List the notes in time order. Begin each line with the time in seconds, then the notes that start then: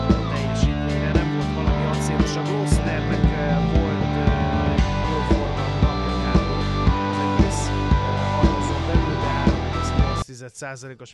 Already playing: A3 C4 E5
0.09 A1 E4, kick, snare
0.36 A3, closed hi-hat
0.62 D2 D3, kick
0.88 G3, closed hi-hat
1.14 D3 G3, kick, snare
1.40 D2 G4, closed hi-hat
1.67 D2 D3, kick
1.93 G3, closed hi-hat
2.19 D3 G4, kick, snare
2.45 D3, closed hi-hat
2.72 A1 D3, kick, snare
2.85 snare
2.97 G3
3.11 snare
3.24 A1 G3, kick, high tom
3.49 G4, high tom
3.62 mid tom
3.75 G2 D3, kick
3.88 mid tom
4.00 D2 G3, mid tom
4.26 D2 G4, kick, mid tom
4.40 floor tom
4.52 D3, floor tom
4.66 floor tom
4.76 G1 G2 D3 G3 B3 D4 G4 B4 B5, kick, crash
5.02 B1 G2 D3 G3 B3 D4 G4, open hi-hat
5.28 G1 G2 D3 G3 B3 D4 G4, kick, snare
5.55 G1 G2 D3 G3 B3 D4 G4 E5 E6, open hi-hat
5.80 B1 G2 D3 G3 B3 D4 G4 D5, kick
5.85 D6
6.07 G2 D3 G3 B3 D4 G4, open hi-hat
6.33 G1 G2 D3 G3 B3 D4 G4 D6, kick, snare
6.37 D5
6.59 G2 D3 G3 B3 D4 G4, open hi-hat
6.85 G2 D3 G3 B3 D4 G4 B4 B5, kick
7.11 G2 D3 G3 B3 D4 G4 B4 B5, open hi-hat
7.37 G1 G2 D3 G3 B3 D4 G4 A4 A5, kick, snare
7.63 G2 D3 G3 B3 D4 G4 B4 B5, open hi-hat
7.90 G1 G2 D3 G3 B3 D4 G4, kick
8.16 G2 D3 G3 B3 D4 G4, open hi-hat
8.41 F#1 G2 D3 G3 B3 D4 G4, kick, snare
8.67 E1 E2 B2 E3 G3 E4 G4, open hi-hat
8.94 E1 E2 B2 E3 G3 E4 G4 B4 B5, kick
9.20 G1 E2 B2 E3 G3 E4 G4, open hi-hat
9.45 E1 E2 B2 E3 G3 E4 G4, kick, snare
9.70 E1 E2 B2 E3 G3 E4 G4 E5 E6, open hi-hat
9.97 G1 E2 B2 E3 G3 E4 G4 D5 D6, kick